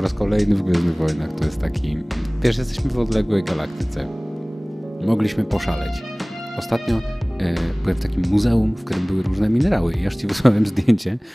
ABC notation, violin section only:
X:1
M:4/4
L:1/16
Q:"Swing 16ths" 1/4=88
K:Bbdor
V:1 name="Violin section"
z16 | z16 | [ff']3 [ee'] [ff']3 [ee']2 z6 z | z16 |]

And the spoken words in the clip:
raz kolejny w Gwiezdnych Wojnach to jest taki, mm, wiesz, jesteśmy w odległej galaktyce. Mogliśmy poszaleć. Ostatnio e, byłem w takim muzeum, w którym były różne minerały i aż ci wysłałem zdjęcie,